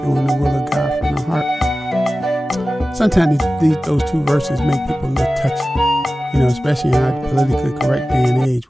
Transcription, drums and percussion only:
0.29 bombo rim, shaker
0.42 bombo low
0.72 bombo rim, shaker
1.02 bombo rim, bombo low
1.17 bombo rim, shaker
1.61 bombo rim, bombo low, shaker
2.06 bombo rim, shaker
2.50 bombo rim, shaker
2.80 bombo rim, bombo low
2.96 shaker
3.39 bombo rim, bombo low, shaker
3.84 bombo rim, shaker
3.98 bombo low
4.28 bombo rim, shaker
4.58 bombo rim, bombo low
4.73 bombo rim, shaker
5.16 bombo rim, bombo low, shaker
5.45 bombo rim, shaker
5.60 bombo rim, shaker
5.75 bombo low
6.05 bombo rim, shaker
6.35 bombo low, shaker
6.49 shaker
6.64 shaker
6.79 bombo rim
6.93 bombo rim, bombo low, shaker
7.38 shaker
7.52 bombo low
7.81 bombo rim, shaker
8.10 bombo rim, bombo low
8.25 bombo rim, shaker

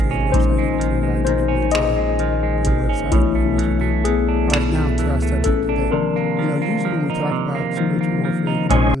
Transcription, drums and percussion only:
0.34 kick, closed hi-hat
0.81 closed hi-hat
1.27 closed hi-hat
1.71 finger snap, closed hi-hat
2.19 closed hi-hat
2.65 kick, closed hi-hat
3.12 kick, closed hi-hat
3.59 closed hi-hat
4.05 closed hi-hat
4.50 finger snap, closed hi-hat
4.98 closed hi-hat
5.44 kick, closed hi-hat
8.70 kick, closed hi-hat

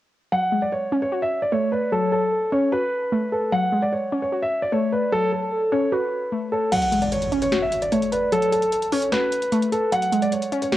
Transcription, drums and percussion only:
6.72 closed hi-hat, crash
6.82 closed hi-hat
6.92 closed hi-hat
7.02 closed hi-hat
7.12 closed hi-hat
7.22 closed hi-hat
7.32 closed hi-hat
7.42 closed hi-hat
7.52 snare, closed hi-hat
7.72 closed hi-hat
7.82 closed hi-hat
7.92 closed hi-hat
8.02 closed hi-hat
8.12 closed hi-hat
8.32 closed hi-hat
8.42 closed hi-hat
8.52 closed hi-hat
8.62 closed hi-hat
8.72 closed hi-hat
8.82 closed hi-hat
8.92 open hi-hat
9.02 closed hi-hat
9.12 snare, closed hi-hat
9.32 closed hi-hat
9.42 closed hi-hat
9.52 closed hi-hat
9.62 closed hi-hat
9.72 closed hi-hat
9.92 closed hi-hat
10.02 closed hi-hat
10.12 closed hi-hat
10.22 closed hi-hat
10.32 closed hi-hat
10.42 closed hi-hat
10.52 closed hi-hat
10.62 closed hi-hat
10.72 snare, closed hi-hat

